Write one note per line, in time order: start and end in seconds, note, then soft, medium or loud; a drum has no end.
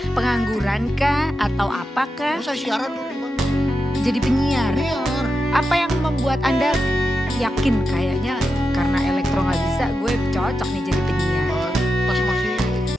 0.01 0.49 F#1 medium
0.01 0.59 F#2 medium
0.01 0.59 C#3 medium
0.01 0.57 F#3 medium
0.01 0.58 A3 medium
0.01 0.60 C#4 medium
0.01 0.58 F#4 loud
0.01 0.60 F#4 medium
0.57 0.83 C#2 medium
0.57 0.87 F#3 medium
0.57 0.86 A3 medium
0.57 0.87 B3 medium
0.61 0.86 C#4 medium
0.61 0.85 F#4 medium
0.86 1.33 F#1 medium
0.86 1.44 F#2 soft
0.86 1.44 C#3 soft
0.86 1.44 F#3 medium
0.86 1.43 A3 soft
0.86 1.72 C#4 medium
0.86 1.44 C#4 medium
0.86 1.42 F#4 medium
1.43 1.66 B1 medium
1.43 1.71 F#3 soft
1.43 1.72 A3 soft
1.43 1.72 C#4 medium
1.43 1.71 F#4 medium
1.70 2.25 E3 medium
1.70 2.55 B3 medium
1.70 2.26 B3 medium
1.70 2.27 C#4 medium
1.70 2.28 G#4 medium
2.26 2.55 E3 medium
2.26 2.55 B3 medium
2.26 2.54 C#4 medium
2.26 2.54 G#4 medium
2.55 3.12 E3 medium
2.55 3.12 B3 medium
2.55 3.11 C#4 medium
2.55 2.87 C#4 medium
2.55 3.09 G#4 medium
2.86 3.13 E4 medium
3.10 3.40 B3 soft
3.10 3.39 C#4 medium
3.10 3.40 C#4 medium
3.10 3.38 G#4 medium
3.39 4.07 F#1 medium
3.39 5.02 F#1 medium
3.39 3.95 F#2 medium
3.39 5.02 F#2 medium
3.39 3.95 C#3 medium
3.39 4.17 F#3 medium
3.39 3.94 F#3 medium
3.39 4.18 A3 medium
3.39 3.94 A3 medium
3.39 4.17 C#4 medium
3.39 3.69 C#4 loud
3.39 3.95 C#4 medium
3.39 8.37 F#4 medium
3.39 3.96 F#4 medium
3.39 5.05 A4 medium
3.39 4.18 A4 medium
3.39 4.17 C#5 loud
3.39 5.05 C#5 medium
3.39 5.05 A5 loud
3.39 clap medium
3.39 tambourine loud
3.68 3.96 B3 medium
3.94 4.22 F#3 medium
3.94 4.22 A3 medium
3.94 4.15 C#4 medium
3.94 4.21 C#4 medium
3.94 4.20 F#4 medium
3.94 tambourine medium
4.16 4.24 B3 medium
4.22 4.91 F#1 loud
4.22 4.79 F#2 soft
4.22 4.79 C#3 medium
4.22 5.01 F#3 medium
4.22 4.80 F#3 medium
4.22 5.01 A3 medium
4.22 4.78 A3 medium
4.22 5.01 C#4 medium
4.22 4.77 C#4 medium
4.22 4.81 C#4 medium
4.22 4.77 F#4 medium
4.22 5.01 A4 medium
4.22 5.01 C#5 medium
4.22 clap medium
4.22 tambourine soft
4.37 clap soft
4.51 tambourine loud
4.77 5.05 F#3 soft
4.77 5.07 A3 medium
4.77 5.07 C#4 medium
4.77 5.07 E4 medium
4.77 5.06 F#4 medium
4.93 clap soft
5.06 6.69 B1 medium
5.06 5.74 B1 loud
5.06 5.62 B2 medium
5.06 6.70 B2 medium
5.06 5.84 F#3 medium
5.06 5.61 F#3 medium
5.06 5.84 B3 medium
5.06 5.61 B3 medium
5.06 5.85 D4 medium
5.06 6.18 D4 loud
5.06 5.62 D4 medium
5.06 5.64 F#4 medium
5.06 5.85 B4 medium
5.06 6.72 B4 medium
5.06 5.85 D5 medium
5.06 6.72 D5 medium
5.06 6.72 B5 medium
5.06 clap loud
5.06 tambourine loud
5.61 5.90 F#3 medium
5.61 5.89 B3 medium
5.61 5.89 D4 medium
5.61 5.88 F#4 medium
5.61 tambourine loud
5.89 6.58 B1 loud
5.89 6.47 B2 medium
5.89 6.68 F#3 medium
5.89 6.46 F#3 medium
5.89 6.68 B3 medium
5.89 6.46 B3 medium
5.89 6.68 D4 medium
5.89 6.46 D4 medium
5.89 6.44 F#4 medium
5.89 6.68 B4 medium
5.89 6.68 D5 medium
5.89 clap medium
5.89 tambourine soft
6.05 clap soft
6.18 tambourine loud
6.45 6.75 B3 soft
6.45 6.74 D4 medium
6.45 6.76 E4 loud
6.45 6.73 F#4 medium
6.61 clap soft
6.73 8.37 F#1 medium
6.73 7.41 F#1 medium
6.73 7.29 F#2 medium
6.73 8.37 F#2 medium
6.73 7.30 C#3 medium
6.73 7.52 F#3 medium
6.73 7.28 F#3 medium
6.73 7.52 A3 medium
6.73 7.29 A3 loud
6.73 7.52 C#4 medium
6.73 7.31 C#4 loud
6.73 7.30 F#4 loud
6.73 7.31 F#4 medium
6.73 7.52 A4 medium
6.73 8.39 A4 medium
6.73 7.52 C#5 medium
6.73 8.39 C#5 medium
6.73 8.39 A5 loud
6.73 clap medium
6.73 tambourine medium
7.29 7.57 F#3 medium
7.29 7.56 A3 medium
7.29 7.59 B3 loud
7.29 7.56 C#4 medium
7.29 7.56 F#4 medium
7.29 tambourine loud
7.57 8.25 F#1 loud
7.57 8.14 F#2 medium
7.57 8.14 C#3 medium
7.57 8.35 F#3 medium
7.57 8.13 F#3 medium
7.57 8.35 A3 medium
7.57 8.13 A3 medium
7.57 8.35 C#4 medium
7.57 8.14 C#4 medium
7.57 7.84 C#4 loud
7.57 8.11 F#4 medium
7.57 8.35 A4 medium
7.57 8.35 C#5 medium
7.57 clap medium
7.57 tambourine soft
7.73 clap soft
7.85 8.14 C#4 loud
7.85 tambourine medium
8.12 8.40 F#3 soft
8.12 8.41 A3 medium
8.12 8.41 B3 loud
8.12 8.41 C#4 medium
8.12 8.41 F#4 medium
8.28 clap soft
8.40 9.09 E1 loud
8.40 10.04 E2 medium
8.40 10.04 E3 medium
8.40 8.95 E3 medium
8.40 9.19 G#3 medium
8.40 8.97 B3 medium
8.40 9.24 C#4 loud
8.40 9.19 C#4 medium
8.40 8.98 C#4 medium
8.40 9.19 E4 medium
8.40 10.07 E4 medium
8.40 8.98 G#4 loud
8.40 9.19 B4 medium
8.40 10.07 B4 medium
8.40 9.19 C#5 medium
8.40 11.72 C#5 medium
8.40 10.07 G#5 medium
8.40 clap medium
8.40 tambourine medium
8.56 clap soft
8.56 tambourine soft
8.84 tambourine soft
8.97 9.25 E3 medium
8.97 9.25 B3 medium
8.97 9.24 C#4 medium
8.97 9.23 G#4 medium
8.97 tambourine loud
9.24 9.92 E1 loud
9.24 9.81 E3 medium
9.24 10.03 G#3 medium
9.24 9.81 B3 medium
9.24 10.03 C#4 medium
9.24 9.53 C#4 loud
9.24 9.80 C#4 medium
9.24 10.02 E4 medium
9.24 9.79 G#4 medium
9.24 10.03 B4 medium
9.24 10.03 C#5 medium
9.24 clap medium
9.40 clap soft
9.52 9.82 E4 loud
9.52 clap soft
9.52 tambourine loud
9.67 tambourine soft
9.80 10.09 B3 soft
9.80 10.08 C#4 medium
9.80 10.09 C#4 medium
9.80 10.08 G#4 medium
10.07 10.76 F#1 medium
10.07 11.71 F#1 medium
10.07 11.71 F#2 medium
10.07 10.64 F#2 medium
10.07 10.64 C#3 medium
10.07 10.86 F#3 medium
10.07 10.62 F#3 medium
10.07 10.86 A3 medium
10.07 10.63 A3 loud
10.07 10.86 C#4 medium
10.07 10.38 C#4 loud
10.07 10.64 C#4 medium
10.07 12.96 F#4 medium
10.07 10.65 F#4 medium
10.07 10.86 A4 medium
10.07 11.74 A4 medium
10.07 10.86 C#5 medium
10.07 11.74 A5 loud
10.07 clap loud
10.07 tambourine medium
10.37 10.67 B3 medium
10.63 10.91 F#3 medium
10.63 10.92 A3 medium
10.63 10.91 C#4 medium
10.63 10.95 C#4 medium
10.63 10.91 F#4 medium
10.63 tambourine loud
10.91 11.59 F#1 medium
10.91 11.49 F#2 medium
10.91 11.49 C#3 medium
10.91 11.70 F#3 medium
10.91 11.50 F#3 medium
10.91 11.70 A3 medium
10.91 11.48 A3 medium
10.91 11.70 C#4 medium
10.91 11.48 C#4 medium
10.91 11.47 F#4 medium
10.91 11.50 F#4 loud
10.91 11.70 A4 medium
10.91 11.70 C#5 medium
10.91 clap medium
10.91 tambourine soft
11.06 clap soft
11.19 tambourine loud
11.48 11.75 F#3 medium
11.48 11.77 A3 medium
11.48 11.76 C#4 medium
11.48 11.78 E4 loud
11.48 11.76 F#4 medium
11.62 clap soft
11.74 12.96 B1 medium
11.74 12.43 B1 loud
11.74 12.96 B2 medium
11.74 12.32 B2 medium
11.74 12.54 F#3 medium
11.74 12.30 F#3 medium
11.74 12.54 B3 medium
11.74 12.31 B3 medium
11.74 12.54 D4 medium
11.74 12.32 D4 medium
11.74 12.61 F#4 loud
11.74 12.34 F#4 medium
11.74 12.96 B4 medium
11.74 12.54 B4 medium
11.74 12.96 D5 medium
11.74 12.54 D5 medium
11.74 12.96 B5 loud
11.74 clap loud
11.74 tambourine loud
12.31 12.59 F#3 medium
12.31 12.59 B3 medium
12.31 12.58 D4 medium
12.31 12.57 F#4 medium
12.58 12.96 B1 loud
12.58 12.96 B2 medium
12.58 12.96 F#3 medium
12.58 12.96 B3 medium
12.58 12.90 B3 medium
12.58 12.96 B3 medium
12.58 12.96 D4 medium
12.58 12.96 F#4 medium
12.58 12.96 B4 medium
12.58 12.96 D5 medium
12.58 clap medium
12.58 tambourine soft
12.74 clap soft
12.87 12.96 D4 medium
12.87 tambourine loud